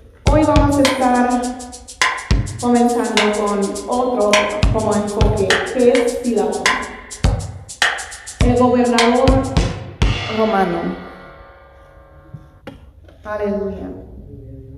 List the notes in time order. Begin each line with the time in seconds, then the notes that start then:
0.27 kick, shaker
0.43 shaker
0.56 kick
0.72 shaker
0.85 finger snap, shaker
1.01 shaker
1.15 shaker
1.30 shaker
1.43 shaker
1.60 shaker
1.73 shaker
1.88 shaker
2.02 finger snap, shaker
2.18 shaker
2.31 kick
2.47 shaker
2.59 shaker
2.75 shaker
2.89 shaker
3.04 shaker
3.17 finger snap, shaker
3.34 shaker
3.47 shaker
3.62 shaker
3.75 shaker
3.92 shaker
4.20 shaker
4.33 finger snap, shaker
4.50 shaker
4.63 kick, shaker
4.79 shaker
4.92 shaker
5.08 shaker
5.21 kick
5.37 shaker
5.50 finger snap, shaker
5.66 shaker
5.79 shaker
5.95 finger snap, shaker
6.08 shaker
6.24 shaker
6.37 shaker
6.53 shaker
6.66 finger snap, shaker
6.82 shaker
7.11 shaker
7.24 kick, shaker
7.40 shaker
7.69 shaker
7.82 finger snap, shaker
7.99 shaker
8.11 shaker
8.27 shaker
8.40 kick, shaker
8.56 shaker
8.85 shaker
8.98 finger snap, shaker
9.15 shaker
9.28 kick, shaker
9.44 shaker
9.57 kick, snare
10.02 kick, crash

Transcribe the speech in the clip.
hoy vamos a estar comenzando con otro como enfoque, que es Pilato, el gobernador romano. Aleluya.